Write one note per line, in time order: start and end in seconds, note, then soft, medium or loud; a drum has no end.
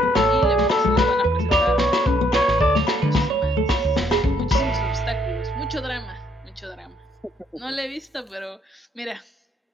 0.00 0.09 B3 medium
0.00 0.14 A4 medium
0.00 0.13 B4 medium
0.15 0.36 A1 medium
0.15 0.31 A3 medium
0.15 0.46 A4 medium
0.15 0.41 C#5 medium
0.15 snare medium
0.15 low agogo medium
0.42 0.64 B1 medium
0.42 0.69 G#4 medium
0.42 0.68 D5 medium
0.42 kick medium
0.58 0.73 A3 medium
0.58 snare soft
0.69 0.98 A4 medium
0.69 muted clean electric guitar stroke medium
0.69 snare medium
0.69 low agogo medium
0.84 1.06 B1 medium
0.84 0.91 G#3 medium
0.84 1.10 A4 medium
0.96 1.12 A3 medium
0.96 1.24 B4 medium
0.96 kick medium
0.96 snare medium
0.96 low agogo medium
1.24 1.57 E2 medium
1.24 1.38 B4 medium
1.39 1.54 A3 medium
1.39 1.51 A4 medium
1.51 1.65 C#5 medium
1.51 1.79 D5 medium
1.51 kick medium
1.51 snare medium
1.51 low agogo medium
1.67 1.88 B1 medium
1.67 1.92 B4 medium
1.78 1.94 B3 medium
1.78 2.08 C#5 medium
1.78 snare medium
1.93 2.19 A4 medium
1.93 snare medium
1.93 low agogo medium
2.06 2.39 B1 medium
2.06 2.15 C#4 medium
2.06 2.33 B4 medium
2.06 kick medium
2.21 2.28 B3 medium
2.32 2.59 B4 medium
2.32 2.59 C#5 medium
2.32 snare medium
2.32 low agogo medium
2.48 2.58 A1 medium
2.48 snare soft
2.60 2.82 D2 medium
2.60 2.74 A4 medium
2.60 2.77 D5 medium
2.60 kick medium
2.75 2.90 A3 medium
2.75 2.87 C#5 medium
2.75 snare soft
2.87 3.02 A4 medium
2.87 snare medium
2.87 low agogo medium
3.02 3.23 D3 medium
3.02 3.09 G#3 medium
3.02 3.28 B4 medium
3.15 3.30 A3 medium
3.15 kick medium
3.15 snare medium
3.15 low agogo medium
3.30 3.56 C#5 medium
3.42 3.63 D2 medium
3.57 3.72 A3 medium
3.57 3.69 A4 medium
3.69 3.95 C#5 medium
3.69 kick medium
3.69 snare medium
3.69 low agogo medium
3.84 3.96 D2 medium
3.96 4.21 E1 medium
3.96 4.11 B3 medium
3.96 snare medium
4.11 4.23 G#4 medium
4.11 snare medium
4.11 low agogo medium
4.24 4.48 F#1 medium
4.24 4.32 C#4 medium
4.24 4.50 A4 medium
4.24 kick medium
4.39 4.46 B3 medium
4.51 8.29 A1 medium
4.51 4.85 A3 medium
4.51 8.29 A4 medium
4.51 kick medium
4.51 crash medium
4.51 low agogo medium
4.55 4.62 C#5 medium
4.59 8.37 E5 medium
4.59 8.41 A5 medium